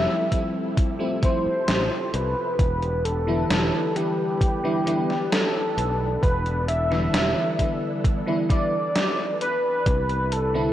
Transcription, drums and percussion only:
0.32 kick medium
0.32 closed hi-hat medium
0.77 kick loud
0.77 closed hi-hat medium
1.23 kick loud
1.23 closed hi-hat medium
1.68 snare loud
1.68 closed hi-hat medium
2.14 closed hi-hat medium
2.59 kick loud
2.59 closed hi-hat medium
2.82 closed hi-hat soft
3.05 closed hi-hat medium
3.50 snare loud
3.50 closed hi-hat medium
3.96 closed hi-hat medium
4.41 kick loud
4.41 closed hi-hat medium
4.87 closed hi-hat medium
5.10 snare soft
5.32 snare loud
5.32 closed hi-hat medium
5.78 closed hi-hat medium
6.23 kick loud
6.23 closed hi-hat medium
6.46 closed hi-hat soft
6.69 closed hi-hat medium
6.92 snare soft
7.14 snare loud
7.14 closed hi-hat medium
7.59 kick medium
7.59 closed hi-hat medium
8.05 kick loud
8.05 closed hi-hat medium
8.50 kick medium
8.50 closed hi-hat medium
8.96 snare loud
8.96 closed hi-hat medium
9.41 closed hi-hat medium
9.86 kick loud
9.86 closed hi-hat medium
10.09 closed hi-hat soft
10.32 closed hi-hat medium

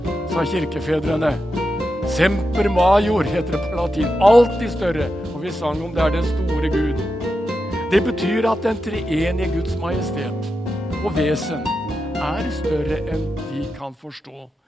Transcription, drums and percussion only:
0.05 kick medium
0.05 cross-stick medium
0.05 snare soft
0.29 snare soft
0.54 cross-stick soft
0.54 snare soft
0.79 kick soft
0.79 snare soft
1.04 kick medium
1.04 snare soft
1.29 snare soft
1.54 cross-stick medium
1.54 snare soft
1.78 kick soft
1.78 snare soft
2.02 kick medium
2.02 snare soft
2.27 cross-stick medium
2.27 snare soft
2.52 snare soft
2.76 kick soft
2.76 snare soft
3.01 kick medium
3.01 snare soft
3.26 cross-stick medium
3.26 snare soft
3.51 snare soft
3.76 kick soft
3.76 snare soft
4.00 kick medium
4.00 cross-stick medium
4.00 snare soft
4.25 snare soft
4.50 cross-stick medium
4.50 snare soft
4.74 kick soft
4.74 snare soft
4.99 kick medium
4.99 snare soft
5.23 snare soft
5.48 cross-stick medium
5.48 snare soft
5.72 kick soft
5.72 snare soft
5.96 kick medium
5.96 snare soft
6.22 cross-stick medium
6.22 snare soft
6.47 snare soft
6.71 kick soft
6.71 snare soft
6.96 kick medium
6.96 snare soft
7.21 cross-stick medium
7.21 snare soft
7.45 snare soft
7.70 kick soft
7.70 snare soft
7.95 kick medium
7.95 cross-stick medium
7.95 snare soft
8.19 snare soft
8.44 cross-stick medium
8.44 snare soft
8.69 kick soft
8.69 snare soft
8.93 kick medium
8.93 snare soft
9.18 snare soft
9.43 cross-stick medium
9.43 snare soft
9.67 kick soft
9.67 snare soft
9.92 kick medium
9.92 snare soft
10.17 cross-stick medium
10.17 snare soft
10.41 snare soft
10.66 kick soft
10.66 snare soft
10.90 kick medium
10.90 snare soft
11.15 cross-stick medium
11.15 snare soft
11.39 snare soft
11.64 kick soft
11.64 snare soft
11.89 kick medium
11.89 cross-stick medium
11.89 snare soft
12.14 snare soft
12.38 cross-stick soft
12.38 snare soft
12.63 kick soft
12.63 snare soft
12.87 kick medium
12.87 snare soft
13.13 snare soft
13.37 cross-stick medium
13.37 snare soft
13.61 kick soft
13.61 snare soft

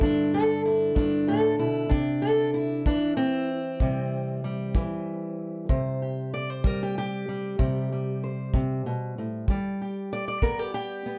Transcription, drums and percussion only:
0.01 kick medium
0.96 kick medium
1.91 kick medium
2.86 kick medium
3.80 kick medium
4.75 kick medium
5.69 kick medium
6.64 kick medium
7.59 kick medium
8.54 kick medium
9.48 kick medium
10.42 kick medium

